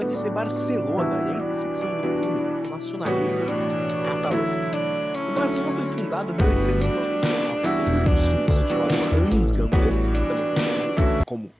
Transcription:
0.00 0.97 A2 medium
0.00 0.93 G3 medium
0.00 2.62 G3 medium
0.00 0.93 A3 medium
0.00 0.17 B3 medium
0.00 0.93 B3 medium
0.00 0.97 B3 medium
0.00 0.94 D4 medium
0.00 0.94 F#4 loud
0.00 0.97 F#4 medium
0.14 0.98 D4 loud
0.14 closed hi-hat medium
0.14 cabasa medium
0.36 cabasa soft
0.56 closed hi-hat medium
0.56 cabasa soft
0.97 4.69 B2 medium
0.97 1.97 E3 medium
0.97 1.98 G3 medium
0.97 1.98 B3 medium
0.97 2.63 D4 medium
0.97 1.98 D4 medium
0.97 2.63 E4 medium
0.97 1.31 E4 loud
0.97 1.99 F#4 loud
0.97 closed hi-hat medium
0.97 cabasa medium
1.20 cabasa soft
1.33 1.41 E4 medium
1.40 1.81 D4 loud
1.40 closed hi-hat medium
1.40 cabasa soft
1.81 2.61 D4 medium
1.81 closed hi-hat medium
1.81 cabasa medium
2.03 2.62 E3 medium
2.03 2.62 G3 medium
2.03 2.62 B3 medium
2.03 2.63 D4 medium
2.03 2.63 F#4 medium
2.03 closed hi-hat soft
2.03 cabasa soft
2.23 closed hi-hat medium
2.23 cabasa soft
2.64 4.71 E3 medium
2.64 4.71 A3 medium
2.64 4.71 F#4 medium
2.64 6.36 C#5 medium
2.64 closed hi-hat medium
2.64 cabasa medium
2.86 cabasa soft
3.05 4.26 A2 medium
3.05 4.26 E3 medium
3.05 4.27 G3 medium
3.05 3.50 B3 medium
3.05 4.27 B3 medium
3.05 4.28 F#4 loud
3.05 4.27 C#5 medium
3.05 closed hi-hat medium
3.05 cabasa soft
3.48 4.33 D4 loud
3.48 closed hi-hat medium
3.48 cabasa medium
3.70 cabasa soft
3.90 closed hi-hat medium
3.90 cabasa soft
4.30 5.31 D3 medium
4.30 5.31 F#3 medium
4.30 5.31 A3 medium
4.30 4.75 E4 loud
4.30 5.32 E4 loud
4.30 5.32 C#5 medium
4.30 closed hi-hat medium
4.30 cabasa medium
4.53 cabasa soft
4.73 6.38 D3 medium
4.73 6.38 F#3 medium
4.73 5.16 D4 loud
4.73 6.38 E4 medium
4.73 closed hi-hat medium
4.73 cabasa soft
5.14 5.98 C#4 medium
5.14 closed hi-hat medium
5.14 cabasa medium
5.35 6.34 D3 medium
5.35 6.35 F#3 medium
5.35 6.35 A3 medium
5.35 6.35 C#4 medium
5.35 6.36 E4 medium
5.35 closed hi-hat soft
5.35 cabasa soft
5.56 closed hi-hat medium
5.56 cabasa soft
5.98 closed hi-hat medium
5.98 cabasa medium
6.20 cabasa soft
6.38 6.90 G1 loud
6.38 7.59 G3 medium
6.38 7.60 A3 medium
6.38 7.60 B3 medium
6.38 6.83 B3 loud
6.38 7.60 D4 medium
6.38 7.61 F#4 loud
6.38 kick loud
6.38 closed hi-hat medium
6.38 cabasa soft
6.81 7.67 D4 loud
6.81 closed hi-hat medium
6.81 cabasa medium
7.03 cabasa soft
7.23 snare loud
7.23 closed hi-hat medium
7.23 cabasa soft
7.63 8.64 E3 medium
7.63 8.64 G3 medium
7.63 8.65 B3 medium
7.63 8.65 D4 medium
7.63 8.08 E4 loud
7.63 8.65 F#4 loud
7.63 closed hi-hat medium
7.63 cabasa medium
7.86 8.36 E1 medium
7.86 cabasa soft
8.06 8.48 D4 loud
8.06 kick loud
8.06 closed hi-hat medium
8.06 cabasa soft
8.48 8.61 D2 loud
8.48 9.27 D4 medium
8.48 kick loud
8.48 closed hi-hat medium
8.48 cabasa medium
8.69 9.29 E3 medium
8.69 9.29 G3 medium
8.69 9.29 B3 medium
8.69 9.29 D4 medium
8.69 9.30 F#4 medium
8.69 closed hi-hat soft
8.69 cabasa soft
8.90 snare loud
8.90 closed hi-hat medium
8.90 cabasa soft
9.12 9.24 E2 medium
9.31 9.55 A1 loud
9.31 closed hi-hat medium
9.31 cabasa medium
9.53 9.65 G1 loud
9.53 cabasa soft
9.72 10.23 A1 loud
9.72 10.93 E3 medium
9.72 10.93 G3 medium
9.72 9.89 B3 medium
9.72 10.93 B3 medium
9.72 10.94 F#4 loud
9.72 10.94 C#5 medium
9.72 kick loud
9.72 closed hi-hat medium
9.72 cabasa soft
10.14 10.99 D4 medium
10.14 closed hi-hat medium
10.14 cabasa medium
10.37 cabasa soft
10.56 snare loud
10.56 closed hi-hat medium
10.56 cabasa soft
10.97 11.23 D3 medium
10.97 11.23 E3 loud
10.97 11.23 A3 medium
10.97 11.23 C#4 medium
10.97 11.23 E4 loud
10.97 11.23 F#4 loud
10.97 kick medium
10.97 closed hi-hat medium
10.97 cabasa medium
11.20 11.23 D2 medium
11.20 cabasa soft

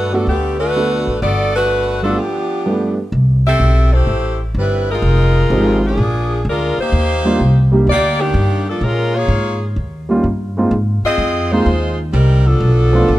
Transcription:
0.00 0.23 G2 medium
0.00 0.11 A3 medium
0.00 0.11 D4 medium
0.00 0.11 F#4 medium
0.00 0.11 B4 medium
0.12 0.28 F#3 medium
0.12 0.26 A3 medium
0.12 0.26 B3 medium
0.12 0.27 B3 medium
0.12 0.26 D4 medium
0.12 0.28 D4 medium
0.12 0.27 F#4 medium
0.12 0.29 A4 medium
0.27 1.03 D2 medium
0.27 0.58 D3 medium
0.27 0.58 A3 medium
0.27 0.58 B3 medium
0.27 0.58 G4 medium
0.59 1.19 A3 medium
0.59 1.18 D4 medium
0.59 1.19 F#4 medium
0.59 1.18 B4 loud
0.75 1.05 A3 medium
0.75 1.05 B3 medium
0.75 1.05 D4 medium
0.75 1.05 F#4 medium
1.07 1.21 A1 medium
1.22 2.14 G1 medium
1.22 1.55 B3 medium
1.22 1.54 F#4 loud
1.22 1.56 A4 medium
1.22 1.55 D5 loud
1.55 2.00 A3 medium
1.55 1.99 D4 medium
1.55 2.00 F#4 medium
1.55 2.00 B4 loud
2.02 2.16 G2 medium
2.02 2.17 F#3 medium
2.02 2.17 A3 medium
2.02 2.17 B3 medium
2.02 2.17 D4 medium
2.02 2.17 F4 medium
2.02 2.17 A4 medium
2.18 2.98 F3 medium
2.18 2.98 B3 medium
2.18 2.98 D4 medium
2.18 2.98 G4 medium
2.66 2.95 G2 medium
2.66 2.95 A3 medium
2.66 2.95 B3 medium
2.66 2.95 D4 medium
2.66 2.96 G4 medium
3.12 3.59 C2 medium
3.46 3.90 C4 medium
3.46 3.90 G4 medium
3.46 3.90 A4 loud
3.46 3.90 E5 loud
3.60 4.06 B1 medium
3.93 4.41 A3 medium
3.93 4.41 E4 medium
3.93 4.41 G4 medium
3.93 4.40 C5 medium
4.07 4.54 A1 medium
4.54 5.01 G1 medium
4.54 4.87 G3 medium
4.54 4.87 C4 medium
4.54 4.87 E4 medium
4.54 4.87 B4 medium
4.91 5.81 G#3 medium
4.91 5.80 D#4 medium
4.91 5.81 F4 medium
4.91 5.81 A#4 medium
5.02 5.49 F1 medium
5.50 5.96 G#1 medium
5.50 5.80 F3 medium
5.50 5.80 G#3 medium
5.50 5.80 C4 medium
5.50 5.80 D#4 medium
5.50 5.81 G4 medium
5.86 6.43 F3 medium
5.86 6.43 A#3 medium
5.86 6.43 D4 medium
5.86 6.43 G#4 medium
5.97 6.44 A#1 medium
6.45 6.75 D2 medium
6.45 6.80 F4 medium
6.49 6.80 G#3 medium
6.49 6.80 D4 medium
6.49 6.80 A#4 medium
6.78 7.70 A#3 medium
6.78 7.70 D#4 medium
6.78 7.70 G4 medium
6.78 7.70 C5 loud
6.78 muted upright bass stroke soft
6.92 7.39 D#2 medium
7.25 7.38 G3 medium
7.25 7.39 A#3 medium
7.25 7.39 D4 medium
7.25 7.39 D#4 medium
7.25 7.39 F4 medium
7.40 7.86 C2 medium
7.72 7.86 G3 medium
7.72 7.86 A#3 medium
7.72 7.86 D4 medium
7.72 7.86 D#4 medium
7.72 7.87 G4 medium
7.87 8.33 D2 medium
7.87 8.19 A#3 loud
7.87 8.19 G4 loud
7.87 8.19 D5 loud
7.91 8.20 D#4 loud
8.20 8.68 D#3 medium
8.20 8.68 A#3 medium
8.20 8.68 D4 medium
8.20 8.68 G4 loud
8.34 8.80 G2 medium
8.69 8.83 F3 medium
8.69 8.82 A#3 medium
8.69 8.82 D4 medium
8.69 8.83 A4 medium
8.81 9.28 A#2 medium
8.81 9.15 G#3 medium
8.81 9.15 C#4 medium
8.81 9.14 F4 medium
8.81 9.15 A#4 medium
9.15 9.63 A#3 medium
9.15 9.63 F4 medium
9.15 9.63 G#4 medium
9.15 9.63 C#5 loud
9.28 9.75 G#2 medium
9.76 10.23 D#2 medium
10.09 10.23 G3 medium
10.09 10.23 A#3 medium
10.09 10.23 C#4 medium
10.09 10.24 D#4 medium
10.09 10.24 F4 medium
10.24 10.70 G2 medium
10.57 10.71 G#3 medium
10.57 10.71 A#3 medium
10.57 10.71 C4 medium
10.57 10.71 D#4 medium
10.57 10.71 F4 medium
10.71 11.02 G#2 medium
11.03 11.49 C4 medium
11.03 11.49 F4 medium
11.03 11.49 G#4 medium
11.03 11.49 D#5 loud
11.03 muted upright bass stroke soft
11.18 11.65 F2 medium
11.52 11.65 G#3 medium
11.52 12.00 G#3 medium
11.52 11.66 A#3 medium
11.52 11.66 C4 medium
11.52 12.00 D#4 medium
11.52 11.66 D#4 medium
11.52 11.99 F4 medium
11.52 11.66 F4 medium
11.52 12.00 C5 medium
11.66 12.12 D#2 medium
12.13 12.60 C2 medium
12.13 12.44 G3 medium
12.13 12.44 C4 medium
12.13 12.44 D#4 medium
12.13 12.44 A#4 medium
12.46 13.19 F3 medium
12.46 13.19 B3 medium
12.46 13.19 D4 medium
12.46 13.19 A4 loud
12.60 13.07 B1 medium
12.93 13.07 F3 medium
12.93 13.08 A3 medium
12.93 13.08 B3 medium
12.93 13.08 D4 medium
12.93 13.08 F4 medium
13.08 13.19 A1 medium

